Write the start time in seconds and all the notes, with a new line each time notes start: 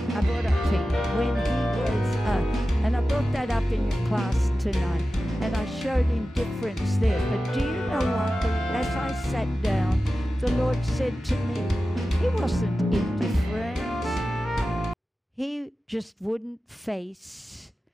Already playing: F2
0.08 D#2 G3 A#3 D4 G4, snare
0.22 D#2 D#3 G3 D4 F4, kick, crash
0.48 F3 A#3 D4 G4, kick, crash
0.63 D2 D#3 G3 A#3 D4 D#4 F4, hi-hat pedal
0.77 A#1
0.90 G1 G3 D4 F4 A#4, kick, ride
1.04 C2 D#3 G3 D4 F4, kick, ride
1.33 A#3 F4 G4 D5
1.45 A#1 D#3 G3 D4 F4, kick, hi-hat pedal, ride
1.72 G#3 B3 D4 D#4 F4 F#4 A#4 C5, snare
1.86 G#1 G#2 F#3 B3 D#4 A#4, kick, ride
2.12 F#3 B3 D#4 G#4, ride
2.27 F#1 G#2 F#3 G#3 B3 D#4 F#4 A#4, kick, hi-hat pedal
2.54 snare, ride
2.68 C#2 C#3 B3 F4 A#4, kick, ride
2.94 G#3 B3 D#4 F4 A#4
3.09 G#1 C#3 B3 F4 A#4, kick, hi-hat pedal, ride
3.35 muted upright bass stroke, ride
3.50 F#1 F#3 C4 F4 A#4, kick, ride
3.77 G#3 C4 C#4 F4 A#4
3.91 A#1 F#3 C4 F4 A#4, kick, hi-hat pedal, ride
4.17 snare, ride
4.32 C2 F#3 C4 F4 A#4, kick, ride
4.73 C#2 F#3 C4 F4 A#4, kick, hi-hat pedal, ride
4.99 ride
5.14 A1 A2 G3 C4 D4, kick, ride
5.27 snare
5.40 G3 C4 D4 E4 B4, snare
5.54 E2 A2 G3 C4 D4, kick, hi-hat pedal, ride
5.81 ride
5.95 D2 D3 F#3 C4 E4, kick
6.36 A2 D3 F#3 C4 E4, kick, hi-hat pedal, ride
6.63 ride
6.77 G2 G3 B3 F#4 A4, kick, ride
7.03 D3 A3 B3 G4, muted upright bass stroke, kick, crash
7.18 B2 G3 B3 F#4 A4, hi-hat pedal
7.45 A3 D4 F#4 B4, ride
7.59 A2 G3 B3 F#4 A4, kick, ride
7.73 G2
7.87 F#2 B3 F#4 A4 D5
8.00 F#2 G3 B3 C#4 F#4 A4 E5, kick, hi-hat pedal, ride
8.27 C4 A4 E5 F5, ride
8.41 D2 D3 F3 C4 E4, kick, ride
8.68 F3 C4 D4 E4 A4
8.82 C2 D3 F3 C4 E4, kick, hi-hat pedal, ride
9.09 ride
9.23 C#2 C#3 F3 B3 D#4, kick, ride
9.64 G#1 C#3 F3 B3 D#4, kick, hi-hat pedal, ride
9.91 kick, ride
10.05 C2 C3 D#3 A#3 D4, kick, ride
10.47 A#1 C3 D#3 A#3 C4 D4 G4, kick, hi-hat pedal, ride
10.73 ride
10.87 D2 C3 D#3 A#3 D4, kick, ride
11.28 G2 C3 D#3 A#3 D4, kick, hi-hat pedal, ride
11.55 F3 G#3 C4 D#4 G4, ride
11.69 F2 D#3 G#3 C4, kick, ride
11.96 snare
12.11 D#2 F2 D#3 G#3 C4, kick, hi-hat pedal, ride
12.37 F3 A#3 C4 D4 G#4, ride
12.51 A#2 F3 G#3 D4, high tom
12.79 F3 A#3 C4 D4 G#4, high tom
12.93 G#2 A#2 F3 G#3 D4, snare, hi-hat pedal
13.21 snare
13.34 F2 A#2 D3 A3 C4 D4 G4, kick, crash
13.75 D2 A#2 A3 D4 G4, kick, hi-hat pedal, ride
13.80 F4
14.02 F3 A3 C4 D4 G4 A4, ride
14.16 A#1 A#2 A3 D4 G4, kick, ride
14.45 A#4
14.57 A1 A#2 A3 D4 G4, kick, hi-hat pedal, ride
14.62 F4
14.84 ride